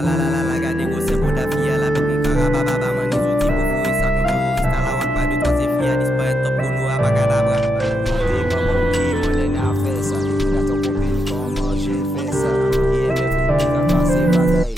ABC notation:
X:1
M:6/8
L:1/16
Q:3/8=51
K:Dphr
V:1 name="Clarinet"
=E4 G2 A6 | [K:C] B4 d2 e4 f2 | e4 d2 c4 e2 | d4 c2 B4 A2 |
G8- G2 z2 | G4 e2 d3 c B2 |]
V:2 name="Harp"
[=E,,,=E,,]2 [G,^CG]2 [G,CG]2 [D,,,D,,]2 [A,DF]2 [A,DF]2 | [K:C] [B,,,B,,]2 [G,DF]2 [G,DF]2 [C,,C,]2 [G,CE]2 [G,CE]2 | [B,,,B,,]2 [^G,DF]2 [G,DF]2 [C,,C,]2 [=G,CE]2 [G,CE]2 | [A,,,A,,]2 [A,CE]2 [A,CE]2 [F,,,F,,]2 [A,CD]2 [A,CD]2 |
[G,,,G,,]2 [G,CD]2 [G,CD]2 [G,,,G,,]2 [G,B,D]2 [G,B,D]2 | C,,2 [G,CE]2 [G,CE]2 D,,2 [F,B,F]2 [F,B,F]2 |]